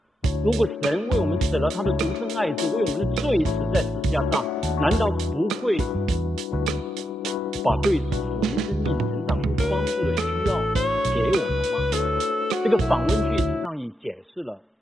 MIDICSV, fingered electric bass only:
0, 0, Header, 1, 3, 480
1, 0, Start_track
1, 0, Key_signature, 2, "major"
1, 0, Tempo, 583658
1, 200, Time_signature, 4, 2, 24, 8
1, 11228, End_track
2, 0, Start_track
2, 0, Title_t, "Fingered electric bass"
2, 0, Program_c, 0, 33
2, 201, Note_on_c, 0, 38, 96
2, 509, Note_off_c, 0, 38, 0
2, 919, Note_on_c, 0, 42, 80
2, 1126, Note_off_c, 0, 42, 0
2, 1163, Note_on_c, 0, 38, 83
2, 1368, Note_off_c, 0, 38, 0
2, 1526, Note_on_c, 0, 37, 72
2, 1730, Note_off_c, 0, 37, 0
2, 2486, Note_on_c, 0, 35, 78
2, 2793, Note_off_c, 0, 35, 0
2, 2842, Note_on_c, 0, 33, 74
2, 3253, Note_off_c, 0, 33, 0
2, 3329, Note_on_c, 0, 37, 75
2, 3532, Note_off_c, 0, 37, 0
2, 3807, Note_on_c, 0, 39, 78
2, 4011, Note_off_c, 0, 39, 0
2, 4045, Note_on_c, 0, 40, 91
2, 4352, Note_off_c, 0, 40, 0
2, 4890, Note_on_c, 0, 43, 77
2, 4990, Note_off_c, 0, 43, 0
2, 5007, Note_on_c, 0, 40, 91
2, 5210, Note_off_c, 0, 40, 0
2, 5369, Note_on_c, 0, 38, 85
2, 5572, Note_off_c, 0, 38, 0
2, 6328, Note_on_c, 0, 37, 84
2, 6681, Note_off_c, 0, 37, 0
2, 6681, Note_on_c, 0, 35, 73
2, 7092, Note_off_c, 0, 35, 0
2, 7166, Note_on_c, 0, 38, 77
2, 7370, Note_off_c, 0, 38, 0
2, 7649, Note_on_c, 0, 37, 86
2, 7851, Note_off_c, 0, 37, 0
2, 7883, Note_on_c, 0, 38, 96
2, 8088, Note_off_c, 0, 38, 0
2, 8248, Note_on_c, 0, 40, 81
2, 8553, Note_off_c, 0, 40, 0
2, 8604, Note_on_c, 0, 33, 71
2, 9013, Note_off_c, 0, 33, 0
2, 9087, Note_on_c, 0, 35, 81
2, 9290, Note_off_c, 0, 35, 0
2, 9449, Note_on_c, 0, 37, 83
2, 9549, Note_off_c, 0, 37, 0
2, 9688, Note_on_c, 0, 37, 65
2, 9807, Note_off_c, 0, 37, 0
2, 9807, Note_on_c, 0, 38, 96
2, 10010, Note_off_c, 0, 38, 0
2, 10523, Note_on_c, 0, 35, 79
2, 10728, Note_off_c, 0, 35, 0
2, 10766, Note_on_c, 0, 37, 92
2, 10969, Note_off_c, 0, 37, 0
2, 11010, Note_on_c, 0, 38, 76
2, 11109, Note_off_c, 0, 38, 0
2, 11228, End_track
3, 0, Start_track
3, 0, Title_t, "Muted fingered electric bass strokes"
3, 2365, Note_on_c, 9, 29, 38
3, 2447, Note_off_c, 9, 29, 0
3, 4763, Note_on_c, 9, 29, 43
3, 4845, Note_off_c, 9, 29, 0
3, 6209, Note_on_c, 9, 29, 37
3, 6291, Note_off_c, 9, 29, 0
3, 11228, End_track
0, 0, End_of_file